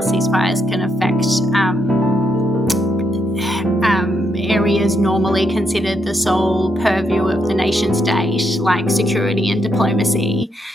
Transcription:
X:1
M:4/4
L:1/16
Q:"Swing 16ths" 1/4=92
K:Ephr
V:1 name="Tine electric piano"
[eg] z8 z3 [CEa] [EG] A [G_B]- | [G_B] z12 z3 | z12 [F^G] [GB]2 [FG]- | [F^G] z12 z3 |]
V:2 name="Tine electric piano"
[C,G,_B,DE]4- [C,G,B,DE] z [C,G,B,D^DE]4 z [C,G,B,=DE]4 z | [F,,G,A,CE]4- [F,,G,A,CE] z [F,,G,A,CF]4 z [F,,G,A,CE]4 z | [E,,^G,B,DF]4- [E,,G,B,DF] z [E,,G,B,DF]4 z [E,,G,B,DF]4 z | [A,,G,B,CE]4- [A,,G,B,CE] z [A,,G,B,CG]4 z [A,,G,B,CE]4 z |]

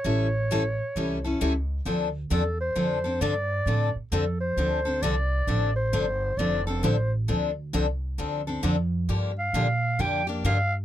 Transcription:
X:1
M:4/4
L:1/8
Q:"Swing" 1/4=133
K:Dm
V:1 name="Clarinet"
^c6 z2 | z2 A c3 d2- | d z A c3 d2- | d c3 d A c z |
z8 | z f3 g d f z |]
V:2 name="Steel-string acoustic guitar"
[E,G,^CEA] z [E,G,CEA] z [E,G,CEA] [CEA] [E,G,CEA] z | [D,F,CDA] z [D,F,CDA] z [D,F,CDA] [CDA] [D,F,CDA] z | [D,F,CDA] z [D,F,CDA] z [D,F,CDA] [CDA] [D,F,CDA] z | [D,F,CDA] z [D,F,CDA] z [D,F,CDA] [CDA] [D,F,CDA] z |
[D,F,CDA] z [D,F,CDA] z [D,F,CDA] [CDA] [D,F,CDA] z | [D,F,B,DG] z [D,F,B,DG] z [D,F,B,DG] [B,DG] [D,F,B,DG] z |]
V:3 name="Upright bass" clef=bass
A,,,4 ^B,,,2 ^C,,2 | D,,2 E,,2 F,,2 G,,2 | A,, z F,,2 D,,2 C,,2 | A,,,2 G,,,2 F,,,2 A,,,2 |
D,,2 C,,2 D,,2 F,,2 | G,,2 B,,2 F,,2 G,,2 |]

